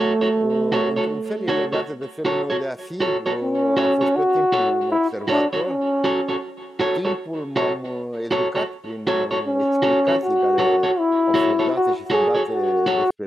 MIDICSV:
0, 0, Header, 1, 3, 480
1, 0, Start_track
1, 0, Key_signature, 3, "minor"
1, 0, Tempo, 759494
1, 1655, Time_signature, 4, 2, 24, 8
1, 8283, End_track
2, 0, Start_track
2, 0, Title_t, "Clean electric guitar"
2, 0, Program_c, 0, 27
2, 0, Note_on_c, 0, 66, 86
2, 0, Note_on_c, 0, 69, 97
2, 0, Note_on_c, 0, 73, 95
2, 76, Note_off_c, 0, 66, 0
2, 78, Note_off_c, 0, 69, 0
2, 80, Note_off_c, 0, 73, 0
2, 135, Note_on_c, 0, 73, 56
2, 137, Note_on_c, 0, 69, 53
2, 142, Note_on_c, 0, 66, 52
2, 175, Note_off_c, 0, 73, 0
2, 176, Note_off_c, 0, 69, 0
2, 178, Note_off_c, 0, 66, 0
2, 455, Note_on_c, 0, 66, 76
2, 460, Note_on_c, 0, 69, 85
2, 465, Note_on_c, 0, 73, 88
2, 555, Note_off_c, 0, 66, 0
2, 557, Note_off_c, 0, 69, 0
2, 560, Note_off_c, 0, 73, 0
2, 610, Note_on_c, 0, 73, 59
2, 615, Note_on_c, 0, 69, 57
2, 620, Note_on_c, 0, 66, 52
2, 652, Note_off_c, 0, 73, 0
2, 655, Note_off_c, 0, 69, 0
2, 657, Note_off_c, 0, 66, 0
2, 935, Note_on_c, 0, 66, 73
2, 939, Note_on_c, 0, 69, 78
2, 944, Note_on_c, 0, 73, 85
2, 1035, Note_off_c, 0, 66, 0
2, 1037, Note_off_c, 0, 69, 0
2, 1039, Note_off_c, 0, 73, 0
2, 1090, Note_on_c, 0, 73, 58
2, 1095, Note_on_c, 0, 69, 55
2, 1100, Note_on_c, 0, 66, 48
2, 1133, Note_off_c, 0, 73, 0
2, 1135, Note_off_c, 0, 69, 0
2, 1138, Note_off_c, 0, 66, 0
2, 1421, Note_on_c, 0, 66, 72
2, 1427, Note_on_c, 0, 69, 86
2, 1429, Note_on_c, 0, 73, 89
2, 1518, Note_off_c, 0, 66, 0
2, 1521, Note_off_c, 0, 69, 0
2, 1522, Note_off_c, 0, 73, 0
2, 1579, Note_on_c, 0, 73, 66
2, 1583, Note_on_c, 0, 69, 51
2, 1589, Note_on_c, 0, 66, 51
2, 1617, Note_off_c, 0, 73, 0
2, 1619, Note_off_c, 0, 69, 0
2, 1622, Note_off_c, 0, 66, 0
2, 1899, Note_on_c, 0, 66, 76
2, 1905, Note_on_c, 0, 69, 83
2, 1907, Note_on_c, 0, 73, 80
2, 1997, Note_off_c, 0, 66, 0
2, 2000, Note_off_c, 0, 69, 0
2, 2001, Note_off_c, 0, 73, 0
2, 2059, Note_on_c, 0, 73, 54
2, 2063, Note_on_c, 0, 69, 54
2, 2066, Note_on_c, 0, 66, 55
2, 2097, Note_off_c, 0, 73, 0
2, 2099, Note_off_c, 0, 69, 0
2, 2101, Note_off_c, 0, 66, 0
2, 2380, Note_on_c, 0, 66, 74
2, 2386, Note_on_c, 0, 69, 80
2, 2387, Note_on_c, 0, 73, 88
2, 2478, Note_off_c, 0, 66, 0
2, 2480, Note_off_c, 0, 69, 0
2, 2481, Note_off_c, 0, 73, 0
2, 2535, Note_on_c, 0, 73, 62
2, 2538, Note_on_c, 0, 69, 50
2, 2544, Note_on_c, 0, 66, 51
2, 2575, Note_off_c, 0, 73, 0
2, 2577, Note_off_c, 0, 69, 0
2, 2580, Note_off_c, 0, 66, 0
2, 2859, Note_on_c, 0, 66, 81
2, 2864, Note_on_c, 0, 69, 88
2, 2866, Note_on_c, 0, 73, 82
2, 2957, Note_off_c, 0, 66, 0
2, 2960, Note_off_c, 0, 69, 0
2, 2960, Note_off_c, 0, 73, 0
2, 3335, Note_on_c, 0, 66, 82
2, 3341, Note_on_c, 0, 69, 88
2, 3345, Note_on_c, 0, 73, 87
2, 3435, Note_off_c, 0, 66, 0
2, 3438, Note_off_c, 0, 69, 0
2, 3440, Note_off_c, 0, 73, 0
2, 3494, Note_on_c, 0, 73, 71
2, 3498, Note_on_c, 0, 69, 56
2, 3501, Note_on_c, 0, 66, 52
2, 3535, Note_off_c, 0, 73, 0
2, 3536, Note_off_c, 0, 69, 0
2, 3538, Note_off_c, 0, 66, 0
2, 3818, Note_on_c, 0, 66, 84
2, 3822, Note_on_c, 0, 69, 83
2, 3825, Note_on_c, 0, 73, 89
2, 3916, Note_off_c, 0, 66, 0
2, 3918, Note_off_c, 0, 69, 0
2, 3920, Note_off_c, 0, 73, 0
2, 3972, Note_on_c, 0, 73, 56
2, 3976, Note_on_c, 0, 69, 57
2, 3979, Note_on_c, 0, 66, 49
2, 4014, Note_off_c, 0, 73, 0
2, 4016, Note_off_c, 0, 69, 0
2, 4017, Note_off_c, 0, 66, 0
2, 4294, Note_on_c, 0, 66, 92
2, 4300, Note_on_c, 0, 69, 96
2, 4303, Note_on_c, 0, 73, 102
2, 4394, Note_off_c, 0, 66, 0
2, 4397, Note_off_c, 0, 69, 0
2, 4399, Note_off_c, 0, 73, 0
2, 4454, Note_on_c, 0, 73, 60
2, 4457, Note_on_c, 0, 69, 57
2, 4460, Note_on_c, 0, 66, 52
2, 4494, Note_off_c, 0, 73, 0
2, 4496, Note_off_c, 0, 69, 0
2, 4498, Note_off_c, 0, 66, 0
2, 4777, Note_on_c, 0, 66, 75
2, 4782, Note_on_c, 0, 69, 85
2, 4783, Note_on_c, 0, 73, 91
2, 4876, Note_off_c, 0, 66, 0
2, 4878, Note_off_c, 0, 69, 0
2, 4879, Note_off_c, 0, 73, 0
2, 5251, Note_on_c, 0, 66, 87
2, 5257, Note_on_c, 0, 69, 87
2, 5260, Note_on_c, 0, 73, 103
2, 5353, Note_off_c, 0, 66, 0
2, 5356, Note_off_c, 0, 69, 0
2, 5357, Note_off_c, 0, 73, 0
2, 5405, Note_on_c, 0, 73, 69
2, 5408, Note_on_c, 0, 69, 59
2, 5413, Note_on_c, 0, 66, 52
2, 5450, Note_off_c, 0, 73, 0
2, 5452, Note_off_c, 0, 69, 0
2, 5454, Note_off_c, 0, 66, 0
2, 5732, Note_on_c, 0, 66, 87
2, 5737, Note_on_c, 0, 69, 95
2, 5738, Note_on_c, 0, 73, 108
2, 5833, Note_off_c, 0, 66, 0
2, 5835, Note_off_c, 0, 69, 0
2, 5836, Note_off_c, 0, 73, 0
2, 5883, Note_on_c, 0, 73, 73
2, 5885, Note_on_c, 0, 69, 60
2, 5893, Note_on_c, 0, 66, 52
2, 5929, Note_off_c, 0, 73, 0
2, 5930, Note_off_c, 0, 69, 0
2, 5934, Note_off_c, 0, 66, 0
2, 6208, Note_on_c, 0, 66, 85
2, 6213, Note_on_c, 0, 69, 89
2, 6218, Note_on_c, 0, 73, 88
2, 6311, Note_off_c, 0, 66, 0
2, 6313, Note_off_c, 0, 69, 0
2, 6316, Note_off_c, 0, 73, 0
2, 6363, Note_on_c, 0, 73, 62
2, 6370, Note_on_c, 0, 69, 56
2, 6373, Note_on_c, 0, 66, 50
2, 6409, Note_off_c, 0, 73, 0
2, 6412, Note_off_c, 0, 69, 0
2, 6414, Note_off_c, 0, 66, 0
2, 6687, Note_on_c, 0, 66, 72
2, 6693, Note_on_c, 0, 69, 85
2, 6697, Note_on_c, 0, 73, 84
2, 6790, Note_off_c, 0, 66, 0
2, 6793, Note_off_c, 0, 69, 0
2, 6795, Note_off_c, 0, 73, 0
2, 6846, Note_on_c, 0, 73, 72
2, 6851, Note_on_c, 0, 69, 65
2, 6854, Note_on_c, 0, 66, 52
2, 6890, Note_off_c, 0, 73, 0
2, 6893, Note_off_c, 0, 69, 0
2, 6894, Note_off_c, 0, 66, 0
2, 7167, Note_on_c, 0, 66, 91
2, 7173, Note_on_c, 0, 69, 98
2, 7174, Note_on_c, 0, 73, 95
2, 7270, Note_off_c, 0, 66, 0
2, 7273, Note_off_c, 0, 69, 0
2, 7273, Note_off_c, 0, 73, 0
2, 7326, Note_on_c, 0, 73, 60
2, 7330, Note_on_c, 0, 69, 65
2, 7333, Note_on_c, 0, 66, 55
2, 7370, Note_off_c, 0, 73, 0
2, 7372, Note_off_c, 0, 69, 0
2, 7373, Note_off_c, 0, 66, 0
2, 7647, Note_on_c, 0, 66, 82
2, 7652, Note_on_c, 0, 69, 80
2, 7656, Note_on_c, 0, 73, 86
2, 7750, Note_off_c, 0, 66, 0
2, 7753, Note_off_c, 0, 69, 0
2, 7755, Note_off_c, 0, 73, 0
2, 7803, Note_on_c, 0, 73, 64
2, 7808, Note_on_c, 0, 69, 55
2, 7811, Note_on_c, 0, 66, 49
2, 7848, Note_off_c, 0, 73, 0
2, 7851, Note_off_c, 0, 69, 0
2, 7852, Note_off_c, 0, 66, 0
2, 8130, Note_on_c, 0, 66, 91
2, 8135, Note_on_c, 0, 69, 88
2, 8138, Note_on_c, 0, 73, 98
2, 8231, Note_off_c, 0, 66, 0
2, 8234, Note_off_c, 0, 69, 0
2, 8236, Note_off_c, 0, 73, 0
2, 8283, End_track
3, 0, Start_track
3, 0, Title_t, "Trombone"
3, 0, Program_c, 1, 57
3, 0, Note_on_c, 1, 57, 84
3, 1155, Note_off_c, 1, 57, 0
3, 2165, Note_on_c, 1, 61, 94
3, 2627, Note_on_c, 1, 66, 113
3, 2637, Note_off_c, 1, 61, 0
3, 3101, Note_off_c, 1, 66, 0
3, 3107, Note_on_c, 1, 64, 103
3, 3208, Note_off_c, 1, 64, 0
3, 3357, Note_on_c, 1, 62, 87
3, 3458, Note_off_c, 1, 62, 0
3, 3595, Note_on_c, 1, 61, 83
3, 4040, Note_off_c, 1, 61, 0
3, 5984, Note_on_c, 1, 61, 92
3, 6433, Note_off_c, 1, 61, 0
3, 6470, Note_on_c, 1, 66, 105
3, 6946, Note_on_c, 1, 64, 104
3, 6955, Note_off_c, 1, 66, 0
3, 7419, Note_off_c, 1, 64, 0
3, 7434, Note_on_c, 1, 66, 103
3, 7536, Note_off_c, 1, 66, 0
3, 7661, Note_on_c, 1, 68, 103
3, 7877, Note_off_c, 1, 68, 0
3, 7877, Note_on_c, 1, 68, 66
3, 7914, Note_on_c, 1, 66, 116
3, 7924, Note_off_c, 1, 68, 0
3, 8283, Note_off_c, 1, 66, 0
3, 8283, End_track
0, 0, End_of_file